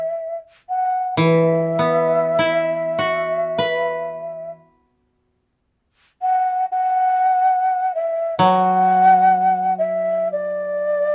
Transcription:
Already playing: E5
0.69 F#5
1.17 E3 E5
1.79 B3
2.39 E4
2.99 F#4
3.58 B4
6.21 F#5
6.71 F#5
7.94 E5
8.38 F#3 F#5
9.78 E5
10.32 D5

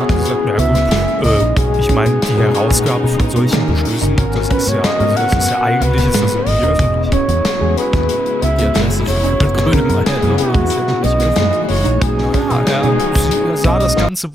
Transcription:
Already playing: C#3 E3 F#3 B3 C#4 E4 F#4 G#4
0.09 E2 G#3, kick, snare, closed hi-hat
0.25 muted clean electric guitar stroke, closed hi-hat
0.58 C#2 B3 E5, closed hi-hat
0.74 B3, snare, closed hi-hat
0.90 F#1 C#3 G#3 A#3 C#4 E4 F#4, snare, closed hi-hat
0.98 G#4
1.08 closed hi-hat
1.24 C#2 D#5, muted clean electric guitar stroke, open hi-hat
1.40 A#1 D#4, closed hi-hat
1.56 B1 C#3 B3 C#4 D#4 F#4 G#4, kick, closed hi-hat
1.73 muted clean electric guitar stroke, closed hi-hat
1.89 C#4, kick, closed hi-hat
2.05 B2 B3, closed hi-hat
2.22 muted fingered electric bass stroke, snare, closed hi-hat
2.37 B2 G#3 C#4 D#4 F#4 G#4
2.54 C#4 D#4 F#4 G#4, muted clean electric guitar stroke, closed hi-hat
2.70 A#2 G#3, kick, closed hi-hat
2.86 muted clean electric guitar stroke, closed hi-hat
3.03 B2
3.20 B3, kick, closed hi-hat
3.36 B2 B3, closed hi-hat
3.51 D#3 G3 A#3 C#4 D#4 G4 A#4, snare, closed hi-hat
3.69 D#2
3.85 muted clean electric guitar stroke, open hi-hat
4.01 G1 D#4, closed hi-hat
4.17 G#1 B3 C#4 F#4 A#4, kick, closed hi-hat
4.34 muted clean electric guitar stroke, snare
4.50 C#4 B4, kick, closed hi-hat
4.66 G#2 B3 C#5, closed hi-hat
4.83 D#5, muted fingered electric bass stroke, snare, closed hi-hat
4.99 G#2 G#3 B3 C#4 F#4 A#4, closed hi-hat
5.16 B3 C#4 F#4 A#4 F#5, muted clean electric guitar stroke, closed hi-hat
5.32 F#2 G#3, kick, snare, closed hi-hat
5.48 muted clean electric guitar stroke, closed hi-hat
5.81 C#2 B3 B4, closed hi-hat
5.97 B3, snare, closed hi-hat
6.14 G#2 G#3, snare, closed hi-hat
6.30 closed hi-hat
6.46 G#1 D#5, muted clean electric guitar stroke, open hi-hat
6.62 D#1 D#4, closed hi-hat
6.79 E1 F#3 G#3 B3 C#4 E4 F#4 G#4, kick, closed hi-hat
6.96 muted clean electric guitar stroke
7.06 D#5
7.12 C#4 C#5, kick, closed hi-hat
7.28 E2 B3, closed hi-hat
7.44 muted fingered electric bass stroke, snare, closed hi-hat
7.60 E2 G#3 B3 C#4 F#4 G#4
7.77 B3 C#4 F#4 G#4 B4, muted clean electric guitar stroke, closed hi-hat
7.93 D#2 G#3, kick, snare, closed hi-hat
8.09 muted clean electric guitar stroke, closed hi-hat
8.26 closed hi-hat
8.42 C#2 B3 E5, closed hi-hat
8.58 B3, closed hi-hat
8.75 F#1 G#3, snare, closed hi-hat
9.08 F1 C#5, muted clean electric guitar stroke, open hi-hat
9.24 C#4, closed hi-hat
9.40 F#1 C#3 B3 C#4 E4 G#4, kick, closed hi-hat
9.56 muted clean electric guitar stroke, snare
9.72 C#4 A#4, kick, closed hi-hat
9.89 F#2 B3, closed hi-hat
10.06 G#4, muted fingered electric bass stroke, snare, closed hi-hat
10.21 F#2 G#3 B3 C#4 E4 G#4, closed hi-hat
10.37 B3 C#4 E4 F#4 G#4, muted clean electric guitar stroke, closed hi-hat
10.54 E2 G#3, kick, closed hi-hat
10.70 muted clean electric guitar stroke, closed hi-hat
10.87 snare
11.03 B1 B3 D#5, closed hi-hat
11.19 B3, snare, closed hi-hat
11.35 F#2 E3 G#3 A#3 D#4 E4 F#4 G#4, snare, closed hi-hat
11.53 closed hi-hat
11.64 D#5
11.68 F#1 C#5, muted clean electric guitar stroke, open hi-hat
11.84 A#1 D#4, closed hi-hat
12.01 B1 C#3 G#3 B3 C#4 D#4 F#4 G#4, kick, closed hi-hat
12.17 muted clean electric guitar stroke, snare
12.34 C#4, kick, closed hi-hat
12.50 B2 B3, closed hi-hat
12.67 muted fingered electric bass stroke, snare, closed hi-hat
12.82 B2 G#3 C#4 D#4 F#4 G#4, closed hi-hat
12.98 C#4 D#4 F#4 G#4, muted clean electric guitar stroke, closed hi-hat
13.15 C#2 G#3, kick, snare, closed hi-hat
13.31 muted clean electric guitar stroke, closed hi-hat
13.64 B1 B3 D#5, kick, closed hi-hat
13.80 G#3, closed hi-hat
13.96 G#1 B2 G#3 B3 D#4 F#4 A#4, snare

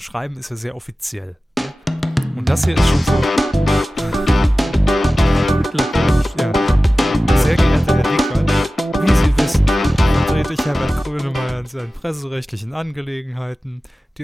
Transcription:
1.57 snare
1.87 high tom
2.03 high tom
2.17 mid tom
2.47 floor tom
2.63 floor tom
2.77 E1 E3 D4 G4 B4, kick, crash
2.93 muted overdriven electric guitar stroke, snare
3.07 E1 G3 D4 F#4, muted overdriven electric guitar stroke, closed hi-hat
3.23 D4 F#4 G4 B4, closed hi-hat
3.37 D4 F#4, muted overdriven electric guitar stroke, muted fingered electric bass stroke, snare, closed hi-hat
3.53 G1 E3, closed hi-hat
3.67 D4 F#4 G4 B4, open hi-hat
3.83 muted overdriven electric guitar stroke, closed hi-hat
3.97 E3, muted overdriven electric guitar stroke, closed hi-hat
4.13 G3 D4 F#4, muted overdriven electric guitar stroke, muted fingered electric bass stroke, closed hi-hat
4.27 B1 D4 F#4 G4 B4, kick, closed hi-hat
4.44 muted overdriven electric guitar stroke, kick, closed hi-hat
4.58 E3, muted fingered electric bass stroke, snare, closed hi-hat
4.74 G1, muted overdriven electric guitar stroke, kick, closed hi-hat
4.87 G3 D4 F#4 G4 B4, closed hi-hat
5.03 D#1 D4 F#4, muted overdriven electric guitar stroke, snare, closed hi-hat
5.18 E1 E3 D4 G4 B4, kick, closed hi-hat
5.35 snare
5.48 E1 G3 D4 F#4, closed hi-hat
5.64 D4 F#4, muted overdriven electric guitar stroke, closed hi-hat
5.78 D4 F#4, muted overdriven electric guitar stroke, muted fingered electric bass stroke, snare, closed hi-hat
5.94 E1 E3 D4 G4 B4, closed hi-hat
6.08 D4 F#4, muted overdriven electric guitar stroke, kick, open hi-hat
6.24 muted overdriven electric guitar stroke, closed hi-hat
6.38 E3, muted overdriven electric guitar stroke, closed hi-hat
6.54 G3 D4 F#4 G4 B4, muted fingered electric bass stroke, closed hi-hat
6.68 G1 D4 F#4, muted overdriven electric guitar stroke, kick, closed hi-hat
6.84 muted overdriven electric guitar stroke, kick, closed hi-hat
6.98 E3 D4 G4 B4, snare, closed hi-hat
7.14 A1, muted overdriven electric guitar stroke, closed hi-hat
7.28 E1 G3 D4 F#4 G4 B4, kick, closed hi-hat
7.44 D#1 D4 F#4, muted overdriven electric guitar stroke, snare, closed hi-hat
7.58 E1 E3 D4 G4 B4, kick, closed hi-hat
7.74 muted overdriven electric guitar stroke, snare
7.88 E1 G3 D4 F#4, muted overdriven electric guitar stroke, closed hi-hat
8.04 D4 F#4 G4 B4, closed hi-hat
8.18 D4 F#4, muted overdriven electric guitar stroke, muted fingered electric bass stroke, snare, closed hi-hat
8.34 G1 E3, closed hi-hat
8.48 D4 F#4 G4 B4, open hi-hat
8.64 muted overdriven electric guitar stroke, closed hi-hat
8.78 E3, muted overdriven electric guitar stroke, closed hi-hat
8.94 G3 D4 F#4, muted overdriven electric guitar stroke, muted fingered electric bass stroke, closed hi-hat
9.07 B1 D4 F#4 G4 B4, kick, closed hi-hat
9.24 muted overdriven electric guitar stroke, kick, closed hi-hat
9.38 E3, muted fingered electric bass stroke, snare, closed hi-hat
9.54 G1, muted overdriven electric guitar stroke, kick, closed hi-hat
9.68 G3 D4 F#4 G4 B4, closed hi-hat
9.84 D#1 D4 F#4, muted overdriven electric guitar stroke, snare, closed hi-hat
9.98 E1 E3 D4 G4 B4, kick, closed hi-hat
10.14 snare, closed hi-hat
10.28 E1 G3 D4 F#4, closed hi-hat
10.44 D4 F#4, muted overdriven electric guitar stroke, closed hi-hat
10.58 D4 F#4, muted overdriven electric guitar stroke, muted fingered electric bass stroke, snare, closed hi-hat
10.75 E1 E3 D4 G4 B4, closed hi-hat
10.88 D4 F#4, muted overdriven electric guitar stroke, kick, open hi-hat
11.05 muted overdriven electric guitar stroke, closed hi-hat
11.19 E3, muted overdriven electric guitar stroke, closed hi-hat
11.34 G3 D4 F#4 G4 B4, muted fingered electric bass stroke, closed hi-hat
11.49 G1 D4 F#4, muted overdriven electric guitar stroke, closed hi-hat
11.65 muted overdriven electric guitar stroke, closed hi-hat
11.79 E3 D4 G4 B4, closed hi-hat
11.95 A1, muted overdriven electric guitar stroke, snare, closed hi-hat
12.09 E1 G3 D4 F#4 G4 B4, closed hi-hat
12.25 D#1 D4 F#4, muted overdriven electric guitar stroke, snare, closed hi-hat

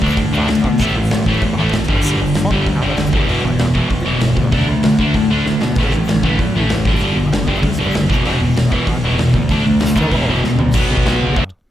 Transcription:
0.02 D2 D3 A3 D4, kick
0.17 A2 D3 A3, kick, open hi-hat
0.33 D2 D3 A3 D4
0.48 D2 D3 A3, snare, open hi-hat
0.64 B2 D3 A3, kick
0.80 A1 A2 E3 A3, kick, open hi-hat
0.95 A1 A2 E3
1.10 A1 A2 E3, snare, open hi-hat
1.26 A1 A2 E3 A3, kick
1.41 E2 A2 E3, kick, open hi-hat
1.58 A1 A2 E3 A3
1.73 G#1 A2 E3, snare, open hi-hat
1.88 G1 G2 D3 G3, kick
2.04 G1 G2 D3 G3, open hi-hat
2.21 G1 G2 D3
2.34 G1 G2 D3, snare, open hi-hat
2.50 G1 G2 D3 G3, kick
2.66 D2 G2 D3, kick, open hi-hat
2.82 G1 G2 D3 G3
2.97 F#1 G2 D3, snare, open hi-hat
3.13 E1 E2 B2 E3, kick
3.28 E1 E2 B2 E3, open hi-hat
3.43 E1 E2 B2
3.59 E1 E2 B2, snare, open hi-hat
3.74 E1 E2 B2 E3, kick
3.89 B1 E2 B2, kick, open hi-hat
4.05 E1 E2 B2 E3
4.20 E1 E2 B2, snare, open hi-hat
4.36 D2 E2 B2, kick
4.52 D2 D3 A3 D4, kick, open hi-hat
4.67 D2 D3 A3
4.83 D2 D3 A3, snare, open hi-hat
4.99 D2 D3 A3 D4, kick
5.14 A2 D3 A3, kick, open hi-hat
5.30 D2 D3 A3 D4
5.46 D2 D3 A3, snare
5.61 B2 D3 A3, snare
5.76 A1 A2 E3 A3, kick, open hi-hat
5.91 A1 A2 E3
6.07 A1 A2 E3, snare, open hi-hat
6.23 A1 A2 E3 A3, kick
6.39 E2 A2 E3, kick, open hi-hat
6.55 A1 A2 E3 A3
6.69 A1 A2 E3, snare, open hi-hat
6.85 G1 G2 D3 G3, kick
7.00 G1 G2 D3 G3, open hi-hat
7.16 G1 G2 D3
7.32 G1 G2 D3, snare, open hi-hat
7.48 G1 G2 D3 G3, kick
7.63 D2 G2 D3, kick, open hi-hat
7.78 G1 G2 D3 G3
7.93 F#1 G2 D3, snare, open hi-hat
8.08 E1 E2 B2 E3, kick
8.25 E1 E2 B2 E3, open hi-hat
8.41 E1 E2 B2
8.56 E1 E2 B2, snare, open hi-hat
8.71 E1 E2 B2 E3, kick
8.87 B1 E2 B2, kick, open hi-hat
9.03 E1 E2 B2 E3
9.18 E1 E2 B2, snare, open hi-hat
9.34 D2 E2 B2, kick
9.49 D2 D3 A3 D4, kick, open hi-hat
9.65 D2 D3 A3
9.80 D2 D3 A3, snare, open hi-hat
9.95 D2 D3 A3 D4, kick
10.11 E1 E2 B2 E3, kick, open hi-hat
10.28 E1 E2 B2 E3
10.43 E1 E2 B2, snare
10.59 D2 E2 B2, floor tom
10.74 B1 B2 F#3, kick, crash
10.78 B3
10.89 B1
10.97 kick
11.05 B1, snare, crash
11.22 C#2
11.36 D2 D3 A3, kick, crash
11.41 D4

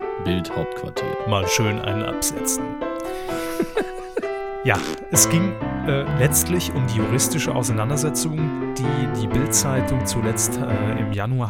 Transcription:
0.02 G4 A4
0.26 E4
0.50 F#4 B4
0.96 G4 C5
1.20 D5
1.42 A4 C5
1.65 F#4
1.88 E4 B4
2.12 D4
2.36 C4 A4
2.58 D4
2.81 E4 C5
3.05 F#4
3.28 E4 B4
3.75 F#4
4.22 G4 E5
5.14 A2 E4 C5
5.60 C2 D4
5.83 E4
6.06 D2 B4
6.29 E2
6.52 F2
6.75 G2
6.99 A2 C4
7.23 B2
7.45 C3 D4
7.68 A2
7.91 B2 E4
8.37 C3 F4
8.61 G4
8.83 D3 F4 A4
9.08 B2
9.30 A2 E4
9.54 G2
9.76 F2 D4 D5
10.00 G2
10.23 A2 F4
10.46 B2
10.69 A2 C4 E5

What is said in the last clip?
Bild Hauptquartier. Mal schön einen absetzen. ja, es ging äh, letztlich um die juristische Auseinandersetzung, die die Bild-Zeitung zuletzt äh, im Januar